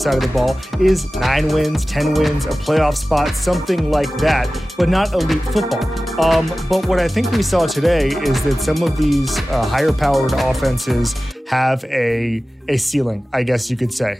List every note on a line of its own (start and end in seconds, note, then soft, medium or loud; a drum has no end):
0.00 0.34 G#3 medium
0.00 0.34 D#4 medium
0.00 0.34 F4 medium
0.00 0.34 G4 loud
0.00 5.80 D6 medium
0.12 0.44 F1 loud
0.12 closed hi-hat medium
0.12 high conga loud
0.12 low conga loud
0.22 kick loud
0.22 clap loud
0.37 0.51 G#3 medium
0.37 0.51 D#4 medium
0.37 0.51 F4 medium
0.37 0.51 G4 medium
0.37 closed hi-hat medium
0.47 0.60 C2 loud
0.47 open hi-hat loud
0.47 high conga medium
0.63 closed hi-hat medium
0.73 0.90 G#3 medium
0.73 0.91 D#4 medium
0.73 0.91 F4 medium
0.73 0.91 G4 medium
0.73 kick loud
0.88 1.07 F1 medium
0.88 closed hi-hat soft
0.99 open hi-hat loud
1.13 1.51 F1 medium
1.13 1.27 G#3 medium
1.13 1.27 D#4 medium
1.13 1.28 F4 medium
1.13 1.28 G4 medium
1.13 closed hi-hat medium
1.24 kick loud
1.24 clap loud
1.39 closed hi-hat soft
1.49 1.61 C2 medium
1.49 1.61 G#3 loud
1.49 1.61 D#4 medium
1.49 1.61 F4 medium
1.49 1.61 G4 loud
1.49 open hi-hat medium
1.65 closed hi-hat medium
1.75 1.87 C2 loud
1.75 kick loud
1.90 closed hi-hat medium
1.90 high conga medium
2.00 2.37 C4 medium
2.00 2.37 D4 medium
2.00 2.37 D#4 medium
2.00 2.37 A#4 loud
2.00 open hi-hat loud
2.15 2.48 C2 loud
2.15 closed hi-hat medium
2.15 high conga medium
2.15 low conga medium
2.25 kick loud
2.25 clap loud
2.41 2.54 C4 medium
2.41 2.55 D4 medium
2.41 2.55 D#4 medium
2.41 2.55 A#4 medium
2.41 closed hi-hat medium
2.51 2.63 G1 loud
2.51 open hi-hat medium
2.51 high conga medium
2.66 closed hi-hat medium
2.76 2.94 C4 medium
2.76 2.94 D4 medium
2.76 2.94 D#4 medium
2.76 2.94 A#4 medium
2.76 kick loud
2.92 closed hi-hat soft
3.02 3.63 G1 medium
3.02 open hi-hat loud
3.17 3.31 C4 medium
3.17 3.31 D4 medium
3.17 3.31 D#4 medium
3.17 3.31 A#4 medium
3.17 closed hi-hat medium
3.27 kick loud
3.27 clap loud
3.27 low conga medium
3.43 closed hi-hat soft
3.52 3.64 C4 loud
3.52 3.64 D4 medium
3.52 3.65 D#4 medium
3.52 3.65 A#4 loud
3.52 open hi-hat loud
3.68 closed hi-hat medium
3.78 kick loud
3.93 4.01 A1 loud
3.93 closed hi-hat medium
3.93 high conga medium
4.03 4.40 B3 medium
4.03 4.41 C4 medium
4.03 4.41 G4 medium
4.03 4.41 A4 loud
4.03 open hi-hat loud
4.19 4.51 A1 loud
4.19 closed hi-hat medium
4.19 high conga medium
4.19 low conga medium
4.29 kick loud
4.29 clap loud
4.44 4.58 B3 medium
4.44 4.58 C4 medium
4.44 4.58 G4 medium
4.44 4.58 A4 medium
4.44 closed hi-hat soft
4.54 4.66 E1 loud
4.54 open hi-hat loud
4.54 high conga medium
4.70 closed hi-hat medium
4.80 4.97 B3 medium
4.80 4.97 C4 medium
4.80 4.98 G4 medium
4.80 4.98 A4 medium
4.80 kick loud
4.95 5.14 A1 medium
4.95 closed hi-hat soft
5.05 open hi-hat loud
5.20 5.45 A1 loud
5.20 5.42 B3 medium
5.20 5.42 C4 medium
5.20 5.42 G4 medium
5.20 5.43 A4 medium
5.20 clap soft
5.20 closed hi-hat medium
5.30 kick loud
5.30 clap loud
5.46 5.54 G1 medium
5.46 5.54 B3 loud
5.46 5.55 C4 medium
5.46 5.55 G4 medium
5.46 5.55 A4 loud
5.46 closed hi-hat soft
5.56 6.04 A#3 loud
5.56 6.05 F4 medium
5.56 6.05 G4 medium
5.56 6.05 A#4 loud
5.56 open hi-hat loud
5.71 closed hi-hat medium
5.82 5.93 G1 loud
5.82 11.33 D6 medium
5.82 kick loud
5.82 cabasa medium
5.82 shaker medium
5.96 closed hi-hat medium
5.96 high conga medium
5.96 cabasa soft
6.07 6.44 A#3 medium
6.07 6.44 F4 medium
6.07 6.44 G4 medium
6.07 6.44 A4 loud
6.07 open hi-hat loud
6.07 shaker medium
6.22 6.54 G1 loud
6.22 snare soft
6.22 closed hi-hat medium
6.22 high conga medium
6.22 low conga medium
6.22 cabasa medium
6.32 kick loud
6.32 snare loud
6.32 clap loud
6.32 cabasa medium
6.32 shaker medium
6.47 6.61 A#3 medium
6.47 6.61 F4 medium
6.47 6.61 G4 medium
6.47 6.62 A4 medium
6.47 snare soft
6.47 closed hi-hat medium
6.47 cabasa soft
6.58 6.70 D1 loud
6.58 open hi-hat loud
6.58 high conga medium
6.58 shaker medium
6.73 snare soft
6.73 closed hi-hat medium
6.73 cabasa medium
6.83 7.01 A#3 medium
6.83 7.01 F4 medium
6.83 7.01 G4 medium
6.83 7.01 A4 medium
6.83 kick loud
6.83 cabasa medium
6.83 shaker medium
6.98 snare medium
6.98 closed hi-hat soft
6.98 cabasa soft
7.09 7.56 G2 medium
7.09 open hi-hat loud
7.09 shaker medium
7.24 7.37 A#3 medium
7.24 7.38 F4 medium
7.24 7.38 G4 medium
7.24 7.38 A4 medium
7.24 snare soft
7.24 closed hi-hat medium
7.24 cabasa medium
7.34 kick loud
7.34 snare loud
7.34 clap loud
7.34 low conga medium
7.34 cabasa medium
7.34 shaker medium
7.49 snare soft
7.49 closed hi-hat soft
7.49 cabasa soft
7.59 7.71 G#3 medium
7.59 7.71 D#4 medium
7.59 7.71 F4 medium
7.59 7.71 G4 loud
7.59 open hi-hat loud
7.59 shaker medium
7.74 closed hi-hat medium
7.74 cabasa medium
7.85 kick loud
7.85 cabasa medium
7.85 shaker medium
8.00 8.08 F1 loud
8.00 closed hi-hat soft
8.00 closed hi-hat medium
8.00 high conga medium
8.00 cabasa soft
8.10 8.47 G#3 medium
8.10 8.47 D#4 medium
8.10 8.47 F4 medium
8.10 8.48 G4 loud
8.10 open hi-hat loud
8.10 shaker medium
8.25 8.58 F1 loud
8.25 snare soft
8.25 closed hi-hat medium
8.25 high conga medium
8.25 low conga medium
8.25 cabasa medium
8.36 kick loud
8.36 snare loud
8.36 clap loud
8.36 cabasa medium
8.36 shaker medium
8.51 8.65 G#3 medium
8.51 8.65 D#4 medium
8.51 8.65 F4 medium
8.51 8.65 G4 medium
8.51 snare medium
8.51 closed hi-hat medium
8.51 cabasa soft
8.61 8.73 C2 loud
8.61 open hi-hat medium
8.61 high conga medium
8.61 shaker medium
8.76 closed hi-hat medium
8.76 cabasa medium
8.86 9.04 G#3 medium
8.86 9.04 D#4 medium
8.86 9.04 F4 medium
8.86 9.04 G4 medium
8.86 kick loud
8.86 cabasa medium
8.86 shaker medium
9.02 9.21 F1 medium
9.02 snare soft
9.02 closed hi-hat soft
9.02 cabasa soft
9.12 open hi-hat medium
9.12 shaker medium
9.27 9.64 F1 medium
9.27 9.41 G#3 medium
9.27 9.41 D#4 medium
9.27 9.41 F4 medium
9.27 9.41 G4 medium
9.27 snare soft
9.27 closed hi-hat medium
9.27 cabasa medium
9.37 kick loud
9.37 snare loud
9.37 clap loud
9.37 cabasa medium
9.37 shaker medium
9.53 snare medium
9.53 closed hi-hat soft
9.53 cabasa soft
9.62 9.75 C2 medium
9.62 9.74 G#3 loud
9.62 9.75 D#4 medium
9.62 9.75 F4 medium
9.62 9.75 G4 loud
9.62 open hi-hat medium
9.78 snare medium
9.78 closed hi-hat medium
9.78 cabasa medium
9.88 10.00 C2 loud
9.88 kick loud
9.88 cabasa medium
9.88 shaker medium
10.04 closed hi-hat medium
10.04 high conga medium
10.04 cabasa soft
10.13 10.51 C4 medium
10.13 10.51 D4 medium
10.13 10.51 D#4 medium
10.13 10.51 A#4 loud
10.13 open hi-hat loud
10.13 shaker medium
10.29 10.61 C2 loud
10.29 snare soft
10.29 closed hi-hat medium
10.29 high conga medium
10.29 low conga medium
10.29 cabasa medium
10.39 kick loud
10.39 snare loud
10.39 clap loud
10.39 cabasa medium
10.39 shaker medium
10.54 10.68 C4 medium
10.54 10.68 D4 medium
10.54 10.68 D#4 medium
10.54 10.68 A#4 medium
10.54 snare soft
10.54 closed hi-hat medium
10.54 cabasa soft
10.64 10.77 G1 loud
10.64 open hi-hat medium
10.64 high conga medium
10.64 shaker medium
10.80 snare medium
10.80 closed hi-hat medium
10.80 cabasa medium
10.90 11.07 C4 medium
10.90 11.08 D4 medium
10.90 11.08 D#4 medium
10.90 11.08 A#4 medium
10.90 kick loud
10.90 cabasa medium
10.90 shaker medium
11.05 snare medium
11.05 closed hi-hat soft
11.05 cabasa soft
11.15 11.33 G1 medium
11.15 snare loud
11.15 open hi-hat medium
11.15 shaker medium